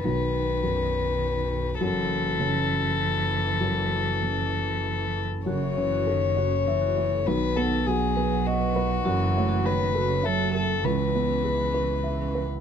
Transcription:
<<
  \new Staff \with { instrumentName = "Vibraphone" } { \time 3/4 \key fis \dorian \tempo 4 = 100 r2. | r2. | r2. | fis'16 e''16 cis''16 fis'16 cis''16 r16 fis'16 r8 fis'16 e''16 a'16 |
b'16 b''16 fis''16 b'16 fis''16 r16 b'16 fis''16 fis''16 b'16 b''16 dis''16 | fis'16 e''16 cis''16 fis'16 cis''16 r16 fis'16 cis''16 cis''16 fis'16 e''16 a'16 | cis'16 b'16 gis'16 cis'16 gis'16 r16 cis'16 gis'16 gis'16 cis'16 b'16 e'16 | }
  \new Staff \with { instrumentName = "Violin" } { \time 3/4 \key fis \dorian b'2. | a'2.~ | a'2~ a'8 r8 | cis''2. |
b'8 a'8 gis'4 fis'4~ | fis'4 b'4 a'8 a'8 | b'2~ b'8 r8 | }
  \new Staff \with { instrumentName = "Grand piano" } { \time 3/4 \key fis \dorian b,,4 fis,2 | fis,4 cis2 | fis,4 cis2 | fis,8 cis'8 a'8 cis''8 e''8 cis''8 |
b,,8 b8 fis'8 b'8 dis''8 b'8 | fis,8 a8 fis'8 a'8 e''8 a'8 | cis,8 b8 gis'8 b'8 e''8 b'8 | }
  \new Staff \with { instrumentName = "Cello" } { \clef bass \time 3/4 \key fis \dorian dis2. | e2.~ | e2~ e8 r8 | cis8 e8 dis8 cis8 e4 |
dis4 fis2 | e4 dis8 cis8 fis4 | e2~ e8 r8 | }
  \new Staff \with { instrumentName = "Double bass" } { \clef bass \time 3/4 \key fis \dorian b,,2. | fis,,2.~ | fis,,2. | fis,,2. |
b,,2. | fis,,2. | cis,2. | }
>>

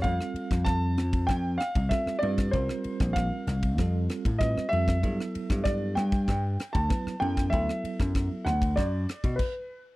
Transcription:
<<
  \new Staff \with { instrumentName = "Grand piano" } { \time 4/4 \key g \major \tempo 4 = 96 f''4 a''4 g''8 f''8 e''8 d''8 | c''4 f''2 ees''8 e''8~ | e''4 d''8 g''4~ g''16 a''8. g''8 | e''4. fis''8 d''4 b'8. r16 | }
  \new Staff \with { instrumentName = "Tine electric piano" } { \time 4/4 \key g \major <g c' f' a'>4. r4. <g c' f' a'>8 <g c' f' b'>8 | <g c' f' bes'>4. r8 <g c' f' a'>4 <g c' f' b'>8 <g c' f' a'>8 | <fis b e' a'>4. r4. <fis b e' b'>8 <fis b e' a'>8 | <fis b e' a'>4. r2 r8 | }
  \new Staff \with { instrumentName = "Slap bass" } { \clef bass \time 4/4 \key g \major f,16 r8 f,8. f,8 f,8 r16 c,16 r8 g,8 | c,16 r8 bes,,8 r16 c,8 f,8 r16 a,8 r16 f,8 | g,16 r8 g,8. g,8 g,8 r16 d,16 r8 fis,8 | d,16 r8 fis,8 r16 d,8 fis,8 r16 b,16 r4 | }
  \new DrumStaff \with { instrumentName = "Drums" } \drummode { \time 4/4 <bd cymr>16 ss16 cymr16 <bd cymr ss>16 <bd cymr ss>8 <cymr ss>16 <bd cymr>16 <bd cymr ss>8 <cymr ss>16 <bd cymr>16 <bd cymr ss>16 ss16 cymr16 <bd cymr ss>16 | <bd cymr>16 ss16 cymr16 <bd cymr ss>16 <bd cymr ss>8 <cymr ss>16 <bd cymr>16 <bd cymr ss>8 <cymr ss>16 <bd cymr>16 <bd cymr ss>16 ss16 cymr16 <bd cymr ss>16 | <bd cymr>16 ss16 cymr16 <bd cymr ss>16 <bd cymr ss>8 <cymr ss>16 <bd cymr>16 <bd cymr ss>8 <cymr ss>16 <bd cymr>16 <bd cymr ss>16 ss16 cymr16 <bd cymr ss>16 | <bd cymr>16 ss16 cymr16 <bd cymr ss>16 <bd cymr ss>8 <cymr ss>16 <bd cymr>16 <bd cymr ss>8 <cymr ss>16 <bd cymr>16 <cymc bd>4 | }
>>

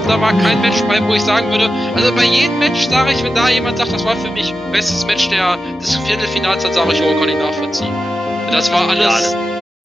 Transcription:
<<
  \new Staff \with { instrumentName = "Violin" } { \time 4/4 \key ees \major \tempo 4 = 126 c''2 c''2 | d''4 d''4 ees''4 ees''4 | ees''4 ees''4 d''4. r8 | ees''1 |
f''1 | }
  \new Staff \with { instrumentName = "Violin" } { \time 4/4 \key ees \major aes'2 aes'2 | bes'4 bes'4 bes'4 bes'4 | bes'4 bes'4 bes'4. r8 | bes'1 |
c''1 | }
  \new Staff \with { instrumentName = "Viola" } { \time 4/4 \key ees \major f'2 f'2 | f'4 f'4 g'4 g'4 | f'4 f'4 f'4. r8 | g'1 |
f'1 | }
  \new Staff \with { instrumentName = "Cello" } { \time 4/4 \key ees \major ees8 f8 g8 bes8 aes8 r4. | bes8 c'8 d'8 bes8 c'4 bes8 g8 | g4 f2 r4 | c'4 bes4 ees'4. d'8 |
c'4. bes8 aes4. r8 | }
  \new Staff \with { instrumentName = "Grand piano" } { \clef bass \time 4/4 \key ees \major aes,8 aes8 c'8 aes8 aes,8 c'8 aes8 c'8 | bes,8 f8 d'8 f8 ees,8 bes,8 ees'8 bes,8 | bes,,8 f,8 ees'8 f,8 bes,,8 f,8 d'8 f,8 | ees,4 <g' bes'>4 g,4 <g' bes'>4 |
aes,4 <aes f' c''>4 f4 <aes f' c''>4 | }
>>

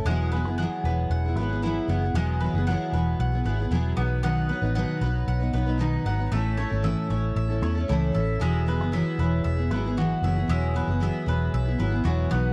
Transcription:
<<
  \new Staff \with { instrumentName = "Mandolin" } { \time 4/4 \key e \major \tempo 4 = 115 <gis fis''>8 b'8 fis''8 b'8 fis''8 b'8 e'8 fis''8 | <gis fis''>8 b'8 fis''8 b'8 fis''8 b'8 e'8 b8 | <b fis''>8 b'8 fis''8 b'8 fis''8 b'8 dis'8 fis''8 | <a e''>8 cis''8 e''8 cis''8 e''8 cis''8 e'8 e''8 |
<gis e''>8 b'8 e''8 b'8 e''8 b'8 fis'8 e''8 | <gis e''>8 b'8 e''8 b'8 e''8 b'8 fis'8 b8 | }
  \new Staff \with { instrumentName = "Steel-string acoustic guitar" } { \time 4/4 \key e \major <e fis b e' gis'>8 <fis b e' gis'>16 <b e' gis'>16 <e fis b e' gis'>8 <fis b e' gis'>8. <b e' gis'>16 <fis b e' gis'>16 <b e' gis'>16 <e fis b e' gis'>8 <fis b e' gis'>16 <b e' gis'>16 | <e fis b e' gis'>8 <fis b e' gis'>16 <b e' gis'>16 <e fis b e' gis'>8 <fis b e' gis'>8. <b e' gis'>16 <fis b e' gis'>16 <b e' gis'>16 <e fis b e' gis'>8 <fis b dis' b'>8 | <b, dis fis b dis' b'>8 <fis b dis' b'>16 <fis b dis' b'>16 <b, dis fis b dis' b'>8 <fis b dis' b'>8. <fis b dis' b'>16 <fis b dis' b'>16 <fis b dis' b'>16 <b, dis fis b dis' b'>8 <fis b dis' b'>16 <fis b dis' b'>16 | <a, e a cis' e' a'>8 <a cis' e' a'>16 <a cis' e' a'>16 <a, e a cis' e' a'>8 <a cis' e' a'>8. <a cis' e' a'>16 <a cis' e' a'>16 <a cis' e' a'>16 <a, e a cis' e' a'>8 <a cis' e' a'>8 |
<e fis b e' gis'>8 <fis b e' gis'>16 <b e' gis'>16 <e fis b e' gis'>8 <fis b e' gis'>8. <b e' gis'>16 <fis b e' gis'>16 <b e' gis'>16 <e fis b e' gis'>8 <fis b e' gis'>16 <b e' gis'>16 | <e fis b e' gis'>8 <fis b e' gis'>16 <b e' gis'>16 <e fis b e' gis'>8 <fis b e' gis'>8. <b e' gis'>16 <fis b e' gis'>16 <b e' gis'>16 <e fis b e' gis'>8 <fis b dis' b'>8 | }
  \new Staff \with { instrumentName = "Fingered electric bass" } { \clef bass \time 4/4 \key e \major e,,8. fis,,8 r16 e,,8 e,,8 gis,,4 fis,,8 | e,,8. fis,,8 r16 e,,8 b,,8 gis,,8 e,,8 b,,8~ | b,,8. a,,8 r16 b,,8 b,,8 b,,4 gis,,8 | a,,8. gis,,8 r16 a,,8 a,,8 e,8 cis,8 a,,8 |
e,,8. fis,,8 r16 e,,8 e,,8 gis,,4 fis,,8 | e,,8. fis,,8 r16 e,,8 b,,8 gis,,8 e,,8 b,,8 | }
>>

